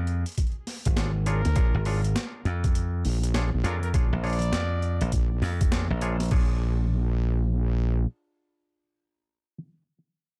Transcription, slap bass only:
Already playing: F2
0.86 G#1
1.75 G#1
2.45 F2
3.64 F2
4.13 A#1
4.53 F2
5.01 A#1
5.42 F2
5.90 A#1

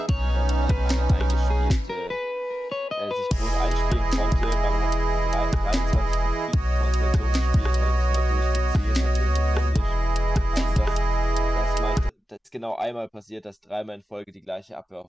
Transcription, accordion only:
0.09 B3 C#4 D#4
3.31 E3 E4 G#4 D#5
6.53 B3 F#4 C#5
9.76 E3 E4 G#4

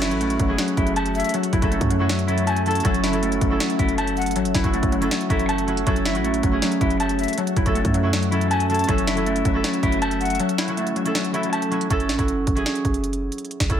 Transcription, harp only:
Already playing: B4 C#5 E5 F#5
0.10 F#3 C#4 E4 F#4
0.48 F#3 C#4 E4 G#4
1.61 F#3 C#4 E4 A4
1.99 F#3 C#4 E4 F#4
2.27 F#3 C#4 E4 A4
2.66 F#3 C#4 E4 A4
2.83 F#3 C#4 E4 A4
3.12 F#3 C#4 E4 A4
3.50 F#3 C#4 E4 A4
4.64 F#3 C#4 E4 F#4
5.01 F#3 C#4 E4 A4
5.29 F#3 C#4 E4 A4
5.67 F#3 C#4 E4 F#4
5.86 F#3 C#4 E4 A4
6.14 F#3 C#4 E4 F#4
6.51 F#3 C#4 E4 G#4
7.65 F#3 C#4 E4 A4
8.03 F#3 C#4 E4 F#4
8.31 F#3 C#4 E4 A4
8.69 F#3 C#4 E4 A4
8.87 F#3 C#4 E4 A4
9.16 F#3 C#4 E4 A4
9.54 F#3 C#4 E4 A4
10.67 F#3 C#4 E4 F#4
11.05 F#3 C#4 E4 A4
11.33 F#3 C#4 E4 A4
11.71 F#3 C#4 E4 F#4
11.90 F#3 C#4 E4 A4
12.17 F#3 C#4 E4 F#4
12.55 F#3 C#4 E4 G#4
13.69 F#3 C#4 E4 A4

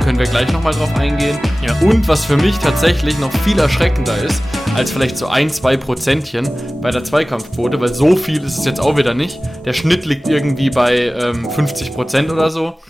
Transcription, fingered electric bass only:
Already playing: B1
0.25 A1
0.39 muted fingered electric bass stroke
0.49 F#2
0.73 A1
0.96 D2
1.68 D2
1.81 D2
2.15 A1
2.29 muted fingered electric bass stroke
2.39 B2
2.63 B1
2.87 B1
3.58 B1
3.72 B1
4.06 A1
4.54 muted fingered electric bass stroke
4.66 A2

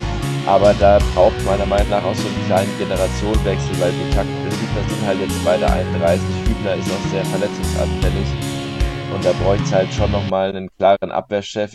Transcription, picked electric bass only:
0.03 G#1
0.23 C#3
0.61 A#1
1.01 B1
1.39 B1
2.37 G#2
2.95 B1
3.34 C#2
3.73 C#3
4.71 G#1
4.90 C#3
5.29 F2
5.68 F#2
6.07 F#2
7.04 D#3
7.63 D#2
8.03 C#2
8.42 C#3
9.39 G#1
9.59 C#3
9.98 C#2

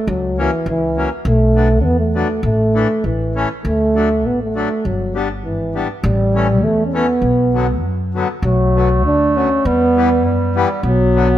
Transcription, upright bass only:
0.07 C#2
0.66 C#2
1.25 B1
1.84 E2
2.43 A1
3.04 A1
3.65 D2
4.25 A1
4.85 G1
5.44 G#1
6.04 A1
6.62 E2
7.22 B1
7.81 F#2
8.42 B1
9.04 D2
9.65 E2
10.24 F#2
10.83 B1

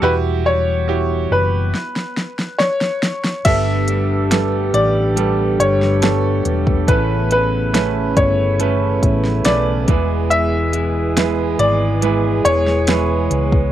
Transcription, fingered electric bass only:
0.02 E1
1.31 F#1
3.45 G1
4.74 A1
5.59 G1
6.45 E1
6.88 A1
8.16 G1
9.03 A1
9.45 B1
9.88 E1
11.59 G#1
12.45 E1
13.31 C#2

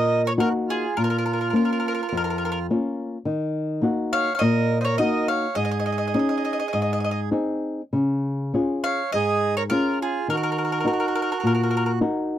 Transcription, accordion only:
Already playing: A#4
0.24 A#4
0.39 F#4
0.68 F4
0.96 F4
4.13 C#5
4.36 C#5
4.41 A#4
4.81 A#4 C5
5.00 A#4
5.29 C#5
5.56 G#4
8.84 C#5
9.15 G#4
9.57 A#4
9.70 F4
10.01 F4
10.32 F#4

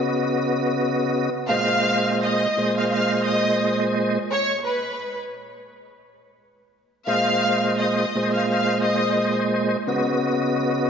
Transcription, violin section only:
1.48 F5 F6
2.22 D#5 D#6
2.77 F5 F6
2.88 F5 F6
3.24 D#5 D#6
4.31 C#5 C#6
4.65 B4 B5
7.08 F5 F6
7.79 D#5 D#6
8.33 F5 F6
8.50 F5 F6
8.82 D#5 D#6

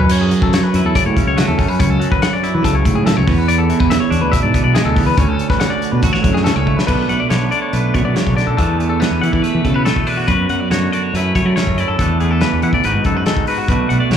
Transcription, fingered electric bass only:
Already playing: F#2
0.42 F#2
0.74 F#2
0.85 E2
1.06 A2
1.27 C#2
1.48 E2
1.59 F#2
1.80 C#2
2.55 E3
2.65 C#2
2.86 A2
3.18 C#2
3.28 E2
3.81 E2
4.11 E2
4.22 D2
4.44 G#2
4.65 B1
4.85 D2
4.97 C#2
5.18 D2
5.93 B2
6.03 A1
6.24 F#2
6.56 C#2
6.89 B1
7.08 B1
7.31 B1
7.73 B1
7.95 B2
8.05 B2
8.27 B1
8.47 B1
8.59 E2
9.11 E2
9.23 E3
9.33 E3
9.55 E3
9.65 C#3
10.28 F#2
10.49 F#2
10.70 F#2
11.14 F#2
11.35 F#3
11.45 F#3
11.68 F#2
11.89 F#2
12.00 E2
12.53 E2
12.63 E3
12.73 A1
12.84 G#1
12.95 G#2
13.05 F#2
13.68 B1
13.90 B1
14.10 B1

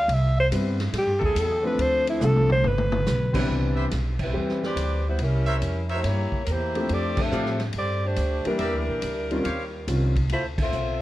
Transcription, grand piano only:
0.52 G3 B3 C4 E4 B4
1.63 F3 A3 C4 D4 A4
2.20 F3 A3 C4 D4 A4
3.34 E3 G3 B3 C4 D4
4.33 E3 G3 C4 G4 B4
6.75 F3 A3 C4 D4 G4
7.32 F3 A3 C4 D4 G4
8.46 E3 G3 A#3 D4 G4
9.31 D#3 G3 C4 C#4 F4
9.87 D#3 G3 C4 C#4 F4

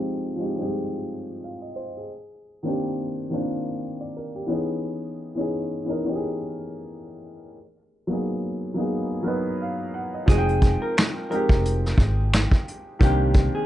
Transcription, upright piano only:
Already playing: F3 G#3 C4 D#4 G4
0.36 F3 G#3 C4
0.40 D#4 G4
0.56 F3 G3 C4
0.60 G#3 D#4 G4
1.44 F5
1.62 D#5
1.76 C5
1.97 G#4
2.63 D#3 A#3 C4 D4
2.68 G4
3.30 D#3 A#3 C4 D4
3.36 F4
4.01 D5
4.17 A#4
4.36 G4
4.46 E3 B3 C#4
4.50 D#4 G#4
5.35 E3 B3 C#4
5.39 D#4 G#4
5.85 E3 B3 C#4
5.89 D#4 A#4
6.04 E3 B3 C#4
6.08 D#4 G4
6.16 G#4
8.07 F#3 A#3 B3 D#4
8.13 G#4
8.74 F#3 A#3 B3
8.78 D#4 G#4
9.23 F#3 B3 A#4
9.27 D#4 B4
9.62 F5
9.94 F#5
10.14 D#5
10.26 F3 G#3 C4
10.30 D#4 F#4
10.38 G5
11.29 F3 G#3 C4 D#4
11.35 G4
12.99 D#3 A#3 C4
13.03 D4 G4

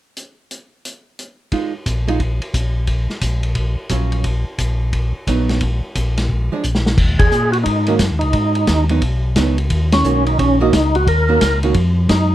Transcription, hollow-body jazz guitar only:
1.52 G#3 D#4 F4
2.08 G#3 D#4 F4
3.90 F#3 C#4 F4
5.28 F#3 B3 D#4
6.52 F3 G#3 D4
7.88 D#3 A#3 C#4 F#4
8.90 F#3 B3 D#4
9.36 F#3 B3 D#4
10.05 D#3 A#3 C#4 F#4
10.60 D#3 A#3 C#4 F#4
11.29 D#3 A#3 C#4 F#4
11.63 D#3 A#3 C#4 F#4

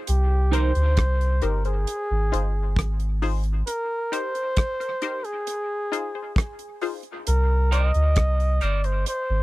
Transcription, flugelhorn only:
0.09 G4
0.54 C5
1.44 A#4
1.66 G#4
3.67 A#4
4.13 C5
5.25 G#4
7.28 A#4
7.73 D#5
8.63 D5
8.85 C5
9.08 C5

